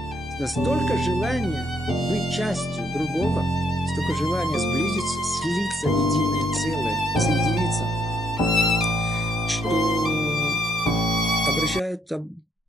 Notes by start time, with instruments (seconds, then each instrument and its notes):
Already playing: grand piano D1 D2 A3 F4 D5, violin A5
0.11 violin G5
0.55 grand piano E1 E2 G3 G4 C#5, violin A5
1.23 violin G5
1.44 violin F#5
1.88 grand piano F1 F2 A3 F4 D5, violin F5
2.56 violin D5
2.78 violin G5
3.20 grand piano F1 F2, violin A5
3.88 violin A#5
4.10 violin C6
4.54 grand piano A3 F4 C5, violin D6
4.99 violin C6
5.42 violin A#5
5.85 grand piano G1 G2 A#3 E4 A#4, violin C6
6.53 violin A#5
6.73 violin A5
7.15 grand piano A1 A2 A3 F4 C5, violin G5
7.57 violin A5
8.39 grand piano A1 A2, violin E6
8.81 violin D6
9.64 grand piano A3 F4 C5, violin C6
10.05 violin D6
10.86 grand piano A1 A2, violin C#6